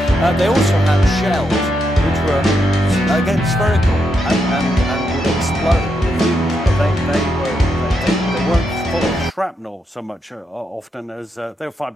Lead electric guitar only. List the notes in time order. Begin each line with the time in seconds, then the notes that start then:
4.18 E5
4.34 D5
4.49 G5
4.64 E5
4.78 D5
4.93 G5
5.11 E5
5.26 D5
5.40 G5
5.56 G5
7.91 E5
8.07 D5
8.23 G5
8.40 E5
8.55 D5
8.71 G5
8.87 E5
9.02 D5
9.20 G5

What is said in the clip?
Uh, they also had shells which were again spherical and, and, and would explode with a fuse, but they, they were they, they, they weren't full of shrapnel so much uh, often as uh, they were fired